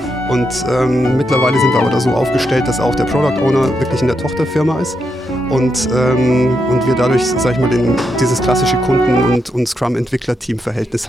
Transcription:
<<
  \new Staff \with { instrumentName = "Violin" } { \time 2/4 \key b \minor \tempo 4 = 116 fis''4. r8 | fis''8 cis'''8 b''8 g''8 | fis''16 e''8 g''16 fis''4 | e''8 d''8 cis''8 b'8 |
ais'4. d''8 | cis''8 b'8 a'8 d''8 | e''4. fis''8 | e''8 d''8 cis''8 e''8 |
fis''4 fis''8 g''8 | }
  \new Staff \with { instrumentName = "Cello" } { \time 2/4 \key b \minor d'8 e'8 fis'8 g'8 | a'2 | fis'4 d'8 fis'8 | g'4 a'4 |
ais'4 b'8 d'8 | cis'8 b8 a8 d'8 | e'4. fis'8 | e'8 d'8 cis'8 e'8 |
fis'4 fis'8 g'8 | }
  \new Staff \with { instrumentName = "Grand piano" } { \time 2/4 \key b \minor b,,8 fis8 fis'8 d'8 | a,8 <cis' fis'>8 g,8 <b e'>8 | ais,,8 <cis' fis'>8 b,,8 <d' b'>8 | g,8 <d' b'>8 e,8 <e' cis''>8 |
fis,8 fis8 cis''8 fis'8 | b,,8 <fis b'>8 d,8 <fis fis'>8 | cis,8 <fis fis'>8 <ais fis'>8 <fis fis'>8 | b,,8 <fis fis'>8 ais,,8 <g e'>8 |
b,,8 <fis fis'>8 <d' fis'>8 <fis fis'>8 | }
>>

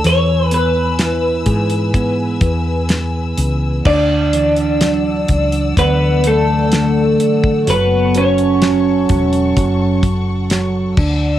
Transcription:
<<
  \new Staff \with { instrumentName = "String section" } { \time 4/4 \key d \lydian \tempo 4 = 63 << { <b' e'''>1 | <d'' e'''>1 | <a' cis'''>2.~ <a' cis'''>8 <d'' e'''>8 | } \\ { gis''1 | fis''1~ | fis''1 | } >> }
  \new Staff \with { instrumentName = "Clean electric guitar" } { \time 4/4 \key d \lydian cis''8 b'2. r8 | <d' d''>2 <b b'>8 <a a'>4. | <b b'>8 <cis' cis''>2 r4. | }
  \new Staff \with { instrumentName = "Tine electric piano" } { \clef bass \time 4/4 \key d \lydian e8 b8 e'8 gis'8 b2 | d'8 e8 fis4 d4 d4 | fis8 fis8 fis8 fis8 fis4 fis8 d'8 | }
  \new Staff \with { instrumentName = "Fretless electric bass" } { \clef bass \time 4/4 \key d \lydian e,4. gis,4 e,4 cis,8 | d,4. cis,8 d,4. r8 | fis,,4. e,,8 fis,,4. d,8 | }
  \new DrumStaff \with { instrumentName = "Drums" } \drummode { \time 4/4 hh8 hh8 <hh sn>8 <hh bd>16 hh16 <hh bd>8 <hh bd>8 <hh sn>8 hh8 | <cymc bd>8 hh16 hh16 <hh sn>8 <hh bd>16 hh16 <hh bd>8 hh8 <hh sn>8 hh16 bd16 | hh8 hh16 hh16 <hh sn>8 <hh bd>16 hh16 <hh bd>8 <hh bd>8 <hh sn>8 <cymc bd>8 | }
>>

